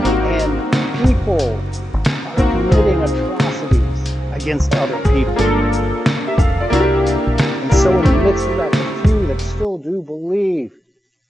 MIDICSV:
0, 0, Header, 1, 4, 480
1, 0, Start_track
1, 0, Tempo, 666667
1, 35, Time_signature, 4, 2, 24, 8
1, 6947, End_track
2, 0, Start_track
2, 0, Title_t, "Grand piano"
2, 0, Program_c, 0, 0
2, 17, Note_on_c, 0, 58, 85
2, 26, Note_on_c, 0, 60, 79
2, 35, Note_on_c, 0, 63, 79
2, 43, Note_on_c, 0, 66, 95
2, 870, Note_off_c, 0, 58, 0
2, 874, Note_off_c, 0, 60, 0
2, 879, Note_off_c, 0, 63, 0
2, 883, Note_off_c, 0, 66, 0
2, 1705, Note_on_c, 0, 58, 83
2, 1713, Note_on_c, 0, 60, 85
2, 1723, Note_on_c, 0, 63, 81
2, 1730, Note_on_c, 0, 66, 99
2, 1925, Note_off_c, 0, 58, 0
2, 1929, Note_off_c, 0, 60, 0
2, 1934, Note_off_c, 0, 63, 0
2, 1938, Note_off_c, 0, 66, 0
2, 1941, Note_on_c, 0, 60, 81
2, 1950, Note_on_c, 0, 63, 81
2, 1957, Note_on_c, 0, 65, 74
2, 1969, Note_on_c, 0, 68, 93
2, 2792, Note_off_c, 0, 60, 0
2, 2797, Note_off_c, 0, 63, 0
2, 2800, Note_off_c, 0, 65, 0
2, 2806, Note_off_c, 0, 68, 0
2, 3393, Note_on_c, 0, 73, 58
2, 3397, Note_on_c, 0, 65, 55
2, 3544, Note_off_c, 0, 73, 0
2, 3546, Note_off_c, 0, 65, 0
2, 3550, Note_on_c, 0, 70, 67
2, 3555, Note_on_c, 0, 61, 54
2, 3629, Note_off_c, 0, 70, 0
2, 3632, Note_off_c, 0, 61, 0
2, 3633, Note_on_c, 0, 68, 78
2, 3637, Note_on_c, 0, 60, 63
2, 3784, Note_off_c, 0, 68, 0
2, 3786, Note_off_c, 0, 60, 0
2, 3793, Note_on_c, 0, 65, 61
2, 3798, Note_on_c, 0, 56, 46
2, 3861, Note_on_c, 0, 58, 88
2, 3868, Note_off_c, 0, 65, 0
2, 3869, Note_on_c, 0, 62, 77
2, 3879, Note_on_c, 0, 65, 78
2, 3887, Note_on_c, 0, 69, 93
2, 4024, Note_off_c, 0, 56, 0
2, 4357, Note_off_c, 0, 65, 0
2, 4361, Note_off_c, 0, 69, 0
2, 4517, Note_on_c, 0, 76, 68
2, 4520, Note_on_c, 0, 67, 50
2, 4593, Note_off_c, 0, 76, 0
2, 4594, Note_off_c, 0, 67, 0
2, 4598, Note_on_c, 0, 77, 67
2, 4602, Note_on_c, 0, 69, 54
2, 4712, Note_off_c, 0, 58, 0
2, 4716, Note_off_c, 0, 62, 0
2, 4747, Note_off_c, 0, 77, 0
2, 4749, Note_off_c, 0, 69, 0
2, 4754, Note_on_c, 0, 74, 70
2, 4759, Note_on_c, 0, 65, 58
2, 4824, Note_on_c, 0, 58, 95
2, 4834, Note_on_c, 0, 62, 87
2, 4843, Note_on_c, 0, 64, 82
2, 4849, Note_on_c, 0, 66, 81
2, 4896, Note_on_c, 0, 67, 99
2, 4904, Note_off_c, 0, 66, 0
2, 4981, Note_off_c, 0, 74, 0
2, 4984, Note_off_c, 0, 65, 0
2, 5475, Note_off_c, 0, 58, 0
2, 5480, Note_off_c, 0, 62, 0
2, 5484, Note_off_c, 0, 64, 0
2, 5511, Note_off_c, 0, 67, 0
2, 5540, Note_on_c, 0, 58, 86
2, 5548, Note_on_c, 0, 62, 82
2, 5560, Note_on_c, 0, 64, 85
2, 5566, Note_on_c, 0, 67, 92
2, 5763, Note_off_c, 0, 58, 0
2, 5767, Note_off_c, 0, 62, 0
2, 5773, Note_off_c, 0, 64, 0
2, 5776, Note_off_c, 0, 67, 0
2, 5779, Note_on_c, 0, 57, 92
2, 5787, Note_on_c, 0, 60, 75
2, 5796, Note_on_c, 0, 64, 80
2, 5807, Note_on_c, 0, 67, 96
2, 6631, Note_off_c, 0, 57, 0
2, 6635, Note_off_c, 0, 60, 0
2, 6640, Note_off_c, 0, 64, 0
2, 6645, Note_off_c, 0, 67, 0
2, 6947, End_track
3, 0, Start_track
3, 0, Title_t, "Fingered electric bass"
3, 0, Program_c, 1, 33
3, 32, Note_on_c, 1, 32, 87
3, 414, Note_off_c, 1, 32, 0
3, 750, Note_on_c, 1, 30, 91
3, 1362, Note_off_c, 1, 30, 0
3, 1395, Note_on_c, 1, 32, 82
3, 1459, Note_off_c, 1, 32, 0
3, 1715, Note_on_c, 1, 32, 78
3, 1905, Note_off_c, 1, 32, 0
3, 1954, Note_on_c, 1, 37, 101
3, 2335, Note_off_c, 1, 37, 0
3, 2672, Note_on_c, 1, 36, 85
3, 3283, Note_off_c, 1, 36, 0
3, 3310, Note_on_c, 1, 37, 74
3, 3376, Note_off_c, 1, 37, 0
3, 3637, Note_on_c, 1, 32, 93
3, 3826, Note_off_c, 1, 32, 0
3, 3880, Note_on_c, 1, 31, 108
3, 4259, Note_off_c, 1, 31, 0
3, 4593, Note_on_c, 1, 29, 92
3, 4784, Note_off_c, 1, 29, 0
3, 4837, Note_on_c, 1, 36, 81
3, 5152, Note_off_c, 1, 36, 0
3, 5233, Note_on_c, 1, 34, 75
3, 5298, Note_off_c, 1, 34, 0
3, 5557, Note_on_c, 1, 36, 97
3, 5746, Note_off_c, 1, 36, 0
3, 5799, Note_on_c, 1, 29, 99
3, 6178, Note_off_c, 1, 29, 0
3, 6513, Note_on_c, 1, 28, 85
3, 6947, Note_off_c, 1, 28, 0
3, 6947, End_track
4, 0, Start_track
4, 0, Title_t, "Drums"
4, 37, Note_on_c, 9, 42, 78
4, 109, Note_off_c, 9, 42, 0
4, 284, Note_on_c, 9, 42, 47
4, 284, Note_on_c, 9, 82, 48
4, 356, Note_off_c, 9, 42, 0
4, 356, Note_off_c, 9, 82, 0
4, 523, Note_on_c, 9, 38, 106
4, 527, Note_on_c, 9, 42, 63
4, 595, Note_off_c, 9, 38, 0
4, 599, Note_off_c, 9, 42, 0
4, 678, Note_on_c, 9, 38, 33
4, 750, Note_off_c, 9, 38, 0
4, 751, Note_on_c, 9, 36, 81
4, 763, Note_on_c, 9, 82, 52
4, 823, Note_off_c, 9, 36, 0
4, 835, Note_off_c, 9, 82, 0
4, 1003, Note_on_c, 9, 42, 73
4, 1075, Note_off_c, 9, 42, 0
4, 1245, Note_on_c, 9, 82, 43
4, 1317, Note_off_c, 9, 82, 0
4, 1474, Note_on_c, 9, 42, 76
4, 1484, Note_on_c, 9, 38, 104
4, 1546, Note_off_c, 9, 42, 0
4, 1556, Note_off_c, 9, 38, 0
4, 1713, Note_on_c, 9, 82, 51
4, 1716, Note_on_c, 9, 36, 77
4, 1785, Note_off_c, 9, 82, 0
4, 1788, Note_off_c, 9, 36, 0
4, 1956, Note_on_c, 9, 36, 101
4, 1959, Note_on_c, 9, 42, 82
4, 2028, Note_off_c, 9, 36, 0
4, 2031, Note_off_c, 9, 42, 0
4, 2206, Note_on_c, 9, 82, 51
4, 2278, Note_off_c, 9, 82, 0
4, 2446, Note_on_c, 9, 38, 114
4, 2449, Note_on_c, 9, 42, 62
4, 2518, Note_off_c, 9, 38, 0
4, 2521, Note_off_c, 9, 42, 0
4, 2673, Note_on_c, 9, 36, 82
4, 2684, Note_on_c, 9, 82, 59
4, 2745, Note_off_c, 9, 36, 0
4, 2756, Note_off_c, 9, 82, 0
4, 2921, Note_on_c, 9, 42, 70
4, 2993, Note_off_c, 9, 42, 0
4, 3168, Note_on_c, 9, 42, 42
4, 3168, Note_on_c, 9, 82, 43
4, 3240, Note_off_c, 9, 42, 0
4, 3240, Note_off_c, 9, 82, 0
4, 3395, Note_on_c, 9, 42, 73
4, 3404, Note_on_c, 9, 38, 98
4, 3467, Note_off_c, 9, 42, 0
4, 3476, Note_off_c, 9, 38, 0
4, 3633, Note_on_c, 9, 82, 54
4, 3637, Note_on_c, 9, 36, 91
4, 3705, Note_off_c, 9, 82, 0
4, 3709, Note_off_c, 9, 36, 0
4, 3878, Note_on_c, 9, 42, 81
4, 3950, Note_off_c, 9, 42, 0
4, 4124, Note_on_c, 9, 82, 47
4, 4196, Note_off_c, 9, 82, 0
4, 4363, Note_on_c, 9, 38, 110
4, 4367, Note_on_c, 9, 42, 66
4, 4435, Note_off_c, 9, 38, 0
4, 4439, Note_off_c, 9, 42, 0
4, 4593, Note_on_c, 9, 36, 86
4, 4601, Note_on_c, 9, 82, 61
4, 4665, Note_off_c, 9, 36, 0
4, 4673, Note_off_c, 9, 82, 0
4, 4844, Note_on_c, 9, 42, 78
4, 4916, Note_off_c, 9, 42, 0
4, 5087, Note_on_c, 9, 42, 45
4, 5087, Note_on_c, 9, 82, 46
4, 5159, Note_off_c, 9, 42, 0
4, 5159, Note_off_c, 9, 82, 0
4, 5315, Note_on_c, 9, 42, 73
4, 5324, Note_on_c, 9, 38, 101
4, 5387, Note_off_c, 9, 42, 0
4, 5396, Note_off_c, 9, 38, 0
4, 5555, Note_on_c, 9, 82, 56
4, 5558, Note_on_c, 9, 36, 76
4, 5627, Note_off_c, 9, 82, 0
4, 5630, Note_off_c, 9, 36, 0
4, 5798, Note_on_c, 9, 36, 112
4, 5801, Note_on_c, 9, 42, 76
4, 5870, Note_off_c, 9, 36, 0
4, 5873, Note_off_c, 9, 42, 0
4, 6046, Note_on_c, 9, 82, 50
4, 6118, Note_off_c, 9, 82, 0
4, 6286, Note_on_c, 9, 38, 109
4, 6289, Note_on_c, 9, 42, 65
4, 6358, Note_off_c, 9, 38, 0
4, 6361, Note_off_c, 9, 42, 0
4, 6513, Note_on_c, 9, 36, 91
4, 6526, Note_on_c, 9, 82, 57
4, 6585, Note_off_c, 9, 36, 0
4, 6598, Note_off_c, 9, 82, 0
4, 6762, Note_on_c, 9, 42, 70
4, 6834, Note_off_c, 9, 42, 0
4, 6947, End_track
0, 0, End_of_file